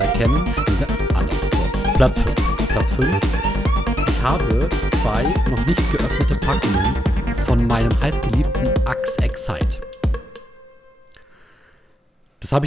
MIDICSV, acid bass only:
0, 0, Header, 1, 2, 480
1, 0, Start_track
1, 0, Key_signature, -2, "minor"
1, 0, Tempo, 425532
1, 281, Time_signature, 4, 2, 24, 8
1, 14206, End_track
2, 0, Start_track
2, 0, Title_t, "Acid bass"
2, 0, Program_c, 0, 38
2, 41, Note_on_c, 0, 67, 81
2, 144, Note_off_c, 0, 67, 0
2, 161, Note_on_c, 0, 55, 103
2, 230, Note_off_c, 0, 55, 0
2, 281, Note_on_c, 0, 55, 105
2, 322, Note_off_c, 0, 55, 0
2, 400, Note_on_c, 0, 55, 106
2, 442, Note_off_c, 0, 55, 0
2, 521, Note_on_c, 0, 58, 100
2, 590, Note_off_c, 0, 58, 0
2, 641, Note_on_c, 0, 62, 78
2, 710, Note_off_c, 0, 62, 0
2, 761, Note_on_c, 0, 53, 86
2, 881, Note_on_c, 0, 55, 77
2, 898, Note_off_c, 0, 53, 0
2, 922, Note_off_c, 0, 55, 0
2, 1001, Note_on_c, 0, 57, 107
2, 1070, Note_off_c, 0, 57, 0
2, 1121, Note_on_c, 0, 67, 80
2, 1225, Note_off_c, 0, 67, 0
2, 1241, Note_on_c, 0, 55, 102
2, 1283, Note_off_c, 0, 55, 0
2, 1362, Note_on_c, 0, 55, 109
2, 1403, Note_off_c, 0, 55, 0
2, 1482, Note_on_c, 0, 67, 77
2, 1585, Note_off_c, 0, 67, 0
2, 1602, Note_on_c, 0, 67, 75
2, 1670, Note_off_c, 0, 67, 0
2, 1721, Note_on_c, 0, 53, 81
2, 1841, Note_on_c, 0, 55, 79
2, 1858, Note_off_c, 0, 53, 0
2, 1882, Note_off_c, 0, 55, 0
2, 1961, Note_on_c, 0, 55, 77
2, 2064, Note_off_c, 0, 55, 0
2, 2081, Note_on_c, 0, 55, 76
2, 2184, Note_off_c, 0, 55, 0
2, 2201, Note_on_c, 0, 55, 103
2, 2242, Note_off_c, 0, 55, 0
2, 2321, Note_on_c, 0, 55, 106
2, 2362, Note_off_c, 0, 55, 0
2, 2441, Note_on_c, 0, 58, 100
2, 2510, Note_off_c, 0, 58, 0
2, 2561, Note_on_c, 0, 62, 76
2, 2630, Note_off_c, 0, 62, 0
2, 2681, Note_on_c, 0, 53, 85
2, 2801, Note_on_c, 0, 55, 76
2, 2818, Note_off_c, 0, 53, 0
2, 2842, Note_off_c, 0, 55, 0
2, 2921, Note_on_c, 0, 57, 102
2, 2990, Note_off_c, 0, 57, 0
2, 3041, Note_on_c, 0, 67, 82
2, 3144, Note_off_c, 0, 67, 0
2, 3161, Note_on_c, 0, 55, 101
2, 3202, Note_off_c, 0, 55, 0
2, 3281, Note_on_c, 0, 55, 103
2, 3322, Note_off_c, 0, 55, 0
2, 3401, Note_on_c, 0, 67, 77
2, 3504, Note_off_c, 0, 67, 0
2, 3522, Note_on_c, 0, 67, 80
2, 3590, Note_off_c, 0, 67, 0
2, 3641, Note_on_c, 0, 53, 81
2, 3761, Note_on_c, 0, 55, 75
2, 3778, Note_off_c, 0, 53, 0
2, 3802, Note_off_c, 0, 55, 0
2, 3881, Note_on_c, 0, 55, 79
2, 3985, Note_off_c, 0, 55, 0
2, 4001, Note_on_c, 0, 55, 81
2, 4104, Note_off_c, 0, 55, 0
2, 4121, Note_on_c, 0, 55, 107
2, 4162, Note_off_c, 0, 55, 0
2, 4241, Note_on_c, 0, 55, 100
2, 4282, Note_off_c, 0, 55, 0
2, 4361, Note_on_c, 0, 58, 98
2, 4430, Note_off_c, 0, 58, 0
2, 4481, Note_on_c, 0, 62, 81
2, 4550, Note_off_c, 0, 62, 0
2, 4601, Note_on_c, 0, 53, 88
2, 4721, Note_on_c, 0, 55, 76
2, 4738, Note_off_c, 0, 53, 0
2, 4762, Note_off_c, 0, 55, 0
2, 4841, Note_on_c, 0, 57, 112
2, 4910, Note_off_c, 0, 57, 0
2, 4961, Note_on_c, 0, 67, 79
2, 5064, Note_off_c, 0, 67, 0
2, 5081, Note_on_c, 0, 55, 98
2, 5122, Note_off_c, 0, 55, 0
2, 5201, Note_on_c, 0, 55, 104
2, 5242, Note_off_c, 0, 55, 0
2, 5322, Note_on_c, 0, 67, 77
2, 5425, Note_off_c, 0, 67, 0
2, 5442, Note_on_c, 0, 67, 77
2, 5510, Note_off_c, 0, 67, 0
2, 5562, Note_on_c, 0, 53, 87
2, 5682, Note_on_c, 0, 55, 77
2, 5699, Note_off_c, 0, 53, 0
2, 5723, Note_off_c, 0, 55, 0
2, 5801, Note_on_c, 0, 55, 79
2, 5905, Note_off_c, 0, 55, 0
2, 5921, Note_on_c, 0, 55, 79
2, 6025, Note_off_c, 0, 55, 0
2, 6042, Note_on_c, 0, 55, 100
2, 6083, Note_off_c, 0, 55, 0
2, 6161, Note_on_c, 0, 55, 102
2, 6202, Note_off_c, 0, 55, 0
2, 6281, Note_on_c, 0, 58, 99
2, 6350, Note_off_c, 0, 58, 0
2, 6401, Note_on_c, 0, 62, 75
2, 6470, Note_off_c, 0, 62, 0
2, 6521, Note_on_c, 0, 53, 85
2, 6641, Note_on_c, 0, 55, 79
2, 6658, Note_off_c, 0, 53, 0
2, 6683, Note_off_c, 0, 55, 0
2, 6762, Note_on_c, 0, 57, 109
2, 6830, Note_off_c, 0, 57, 0
2, 6881, Note_on_c, 0, 67, 84
2, 6984, Note_off_c, 0, 67, 0
2, 7001, Note_on_c, 0, 55, 104
2, 7042, Note_off_c, 0, 55, 0
2, 7121, Note_on_c, 0, 55, 101
2, 7162, Note_off_c, 0, 55, 0
2, 7241, Note_on_c, 0, 53, 77
2, 7283, Note_off_c, 0, 53, 0
2, 7361, Note_on_c, 0, 55, 78
2, 7430, Note_off_c, 0, 55, 0
2, 7481, Note_on_c, 0, 55, 85
2, 7584, Note_off_c, 0, 55, 0
2, 7601, Note_on_c, 0, 55, 81
2, 7642, Note_off_c, 0, 55, 0
2, 7721, Note_on_c, 0, 55, 104
2, 7824, Note_off_c, 0, 55, 0
2, 7841, Note_on_c, 0, 55, 80
2, 7882, Note_off_c, 0, 55, 0
2, 7961, Note_on_c, 0, 55, 103
2, 8002, Note_off_c, 0, 55, 0
2, 8081, Note_on_c, 0, 55, 103
2, 8122, Note_off_c, 0, 55, 0
2, 8201, Note_on_c, 0, 58, 98
2, 8270, Note_off_c, 0, 58, 0
2, 8321, Note_on_c, 0, 62, 78
2, 8390, Note_off_c, 0, 62, 0
2, 8441, Note_on_c, 0, 53, 81
2, 8562, Note_on_c, 0, 55, 79
2, 8578, Note_off_c, 0, 53, 0
2, 8603, Note_off_c, 0, 55, 0
2, 8681, Note_on_c, 0, 57, 105
2, 8750, Note_off_c, 0, 57, 0
2, 8801, Note_on_c, 0, 67, 80
2, 8904, Note_off_c, 0, 67, 0
2, 8921, Note_on_c, 0, 55, 103
2, 8962, Note_off_c, 0, 55, 0
2, 9041, Note_on_c, 0, 55, 98
2, 9082, Note_off_c, 0, 55, 0
2, 9161, Note_on_c, 0, 67, 72
2, 9264, Note_off_c, 0, 67, 0
2, 9281, Note_on_c, 0, 67, 81
2, 9350, Note_off_c, 0, 67, 0
2, 9401, Note_on_c, 0, 53, 78
2, 9521, Note_on_c, 0, 55, 74
2, 9538, Note_off_c, 0, 53, 0
2, 9563, Note_off_c, 0, 55, 0
2, 9641, Note_on_c, 0, 55, 78
2, 9744, Note_off_c, 0, 55, 0
2, 9760, Note_on_c, 0, 55, 82
2, 9864, Note_off_c, 0, 55, 0
2, 14206, End_track
0, 0, End_of_file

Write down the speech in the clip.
erkennen. Sa- anders. So, Platz 5. Platz 5. Ich habe zwei noch nicht geöffnete Packungen von meinem heißgeliebten Axe Excite. Das habe